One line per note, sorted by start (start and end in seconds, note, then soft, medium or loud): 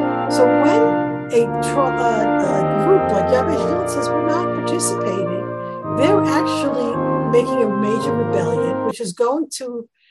0.00 0.82 A#1 soft
0.00 0.29 C4 medium
0.00 0.27 F4 soft
0.00 0.25 A#4 medium
0.00 0.25 F5 soft
0.27 1.08 D4 medium
0.27 1.06 F4 soft
0.27 1.06 A#4 medium
0.27 1.06 F5 soft
0.81 1.16 C2 soft
1.34 2.40 D2 medium
1.34 2.12 A#3 medium
1.34 2.44 F4 medium
1.34 2.40 A#4 medium
1.34 2.45 F5 medium
2.17 2.46 D4 medium
2.43 3.01 D#2 soft
2.43 3.28 C4 medium
2.43 2.99 G4 soft
2.43 2.99 A#4 soft
2.43 2.99 D#5 soft
2.99 3.56 F2 soft
2.99 3.58 G4 soft
2.99 3.56 A4 soft
2.99 3.58 D#5 soft
3.28 3.59 A3 medium
3.56 5.51 A#1 soft
3.56 5.27 A#3 medium
3.56 5.55 F4 soft
3.56 4.08 A#4 soft
3.56 5.55 D5 soft
4.15 5.00 A#4 medium
4.99 5.28 D5 soft
5.27 5.83 C5 soft
5.83 6.29 G#1 soft
5.83 6.12 C3 soft
5.83 6.67 D#4 medium
5.83 6.66 D#5 medium
6.10 6.94 D#3 medium
6.37 6.53 C5 soft
6.65 6.93 C#4 medium
6.65 6.94 C#5 soft
6.92 7.38 D#2 soft
6.92 7.19 F3 medium
6.92 7.46 C4 medium
6.92 7.46 C5 medium
7.20 7.32 D#3 soft
7.46 8.00 C3 soft
7.46 8.00 C4 medium
7.46 7.62 C5 soft
7.46 8.02 C5 medium
8.01 8.47 G#1 medium
8.01 8.13 C#3 soft
8.01 8.55 A#3 medium
8.01 8.55 A#4 medium
8.28 8.41 F3 medium
8.56 8.91 D#3 medium
8.56 8.91 C4 medium
8.56 8.72 A#4 soft
8.56 8.91 C5 medium